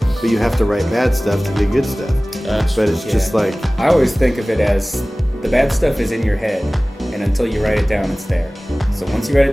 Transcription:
Already playing: E5 D6
0.02 C2 B4 C5, kick, shaker
0.16 D5, shaker
0.27 C5, open hi-hat, high conga, shaker
0.41 G1 F#3 B3 D4 E4 C5, shaker
0.53 G5, kick, clap, shaker
0.68 C5
0.79 E2 F#3 D4 E4 B4 C5, open hi-hat, shaker
0.94 B4, shaker
1.06 G4 G5, kick, shaker
1.19 F#3 B3 D4 E4 C5, shaker
1.31 G1 C5, open hi-hat, high conga, low conga, shaker
1.44 G3 D4 E4 C5, finger snap, shaker
1.57 G5, kick, clap, shaker
1.72 C6, shaker
1.83 C2 B4, open hi-hat, shaker
1.97 B4, shaker
2.09 C2 C5, kick, shaker
2.23 D5, shaker
2.35 C5, open hi-hat, high conga, shaker
2.48 G1 F#3 B3 D4 E4 C5, shaker
2.60 G5, kick, clap, low conga, shaker
2.75 C5, shaker
2.86 E2 F#3 B3 D4 E4 B4, open hi-hat, shaker
3.01 B4, shaker
3.12 G5, kick, low conga, shaker
3.27 C5, high conga, shaker
3.37 F#3 B3 D4 E4 C5, open hi-hat, low conga, shaker
3.51 F#3 D4 E4 C5, finger snap, shaker
3.64 G5, kick, snare, clap, shaker
3.78 C6, snare, shaker
3.90 G1 B4, snare, open hi-hat, shaker
4.04 B4, snare, shaker
4.16 G1 G3 D4 F#4 B4, kick, crash
4.42 open hi-hat
4.56 D2 A3 B3 D4 F#4
4.67 kick, clap
4.93 B1 A3 B3 D4 F#4, open hi-hat
5.19 kick
5.33 A3 B3 D4 F#4
5.45 D1, open hi-hat
5.59 A3 B3 D4 E4, finger snap
5.71 kick, clap
5.97 G1, open hi-hat
6.23 G1, kick
6.48 open hi-hat
6.62 D2 A3 B3 D4 F#4
6.74 kick, clap
7.00 B1 A3 B3 D4 F#4, open hi-hat
7.26 kick
7.52 D1, open hi-hat
7.66 A3 B3 D4 F#4, finger snap
7.77 kick, clap
8.03 G1, open hi-hat
8.29 G1 E4, kick
8.55 open hi-hat
8.69 D2 A3 B3 D4 F#4
8.81 kick, clap
9.07 B1 A3 B3 D4 F#4, open hi-hat
9.33 kick
9.47 A3 B3 D4 F#4

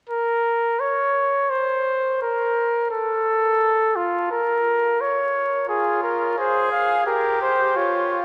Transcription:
0.09 A#4
0.80 C#5
1.50 C5
2.22 A#4
2.91 A4
3.96 F4
4.31 A#4
5.01 C#5
5.69 F4 G#4
6.03 A#4
6.38 G#4 C5
6.72 F5
7.06 G4 A#4
7.41 C5
7.76 F4 C#5

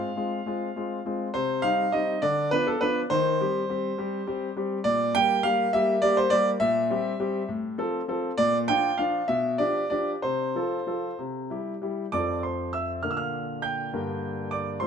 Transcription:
Already playing: F5
0.16 G#3 C4 F4
0.46 G#3 C4 F4
0.76 G#3 C4 F4
1.05 G#3 C4 F4
1.34 C3 C5
1.62 G3 C4 D#4 F5
1.92 G3 C4 D#4 D#5
2.22 D3 D5
2.51 F3 B3 D4 B4
2.67 A4
2.81 F3 B3 D4 B4
3.10 D#3 C5
3.41 G3 C4 G4
3.69 G3 C4 G4
3.98 G3 C4 G4
4.27 G3 C4 G4
4.57 G3 C4 G4
4.84 A#2 D5
5.15 G3 A#3 G4 G5
5.43 G3 A#3 G4 F5
5.73 G3 A#3 G4 E5
6.02 G3 A#3 G4 D5
6.17 C5
6.30 G3 A#3 G4 D5
6.60 A#2 E5
6.90 G3 C4 G4
7.20 G3 C4 G4
7.48 A2
7.78 F3 C4 A4
8.08 F3 C4 A4
8.38 A#2 D5
8.68 F3 D4 F4 G5
8.98 F3 D4 F4 F5
9.28 B2 E5
9.58 F3 D4 G4 D5
9.90 F3 D4 G4 D5
10.22 C3 C5
10.55 F3 F4 A4
10.87 F3 F4 A4
11.19 C3
11.50 G3 E4 G4
11.82 G3 E4 G4
12.12 F2 F3 C4 A4 D5 D6
12.43 C5 C6
12.73 E5 E6
13.03 A#2 D3 A#3 A#4 F6
13.11 E6
13.17 F5 F6
13.62 G5 G6
13.93 G2 D3 A#3 A#4
14.51 D5 D6
14.80 A2 F3 C4 A4 C5 C6

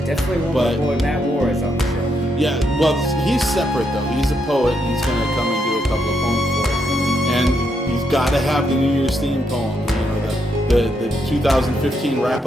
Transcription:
Already playing: F#1 F#3 A#3 C#4
0.00 F4
0.18 F#1 F#3, kick, clap
0.41 C#4
0.59 A#3
0.82 F4
1.00 F#3, kick
1.22 C#4
1.40 F1 A#3
1.63 F4
1.80 F#3, kick, clap
2.03 C#4
2.21 A#3
2.43 F4
2.61 C#2 C#3 A#5, kick
2.84 C4
3.02 F3 G#5
3.24 F4
3.42 C#2 C#3, kick, clap
3.65 C4
3.83 F3
4.05 F4
4.23 C#3 G#5, kick
4.46 C4
4.64 G#1 F3 A#5
4.86 F4
5.04 C#3 C6, kick, clap
5.26 C4
5.44 F3
5.67 F4
5.85 F#1 F#3 C#6, kick
6.07 C#4
6.26 A#3
6.47 F4
6.65 F#1 F#3, kick, clap
6.87 C#4
7.06 A#3
7.29 F4
7.47 F#3, kick
7.69 C#4
7.87 F1 A#3
8.10 F4
8.27 F#3, kick, clap
8.50 C#4
8.68 A#3
8.90 F4
9.09 G#1 G#2, kick
9.31 C4
9.49 F#3, tambourine
9.72 G#4
9.89 G#1 G#2, kick, clap
10.13 C4
10.30 F#3, tambourine
10.53 G#4
10.70 G#2, kick
10.93 C4
11.11 F1 F#3, tambourine
11.33 G#4
11.51 G#2, kick, clap
11.74 C4
11.92 F#3, tambourine
12.14 G#4
12.32 F#3

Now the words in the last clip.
definitely want my boy Matt Warres on the show. Yeah, well, he's separate though. He's a poet, and he's going to come and do a couple of poems for us. Mm-hmm. And he's got to have the New Year's theme poem. The, you know, the the the 2015 wrap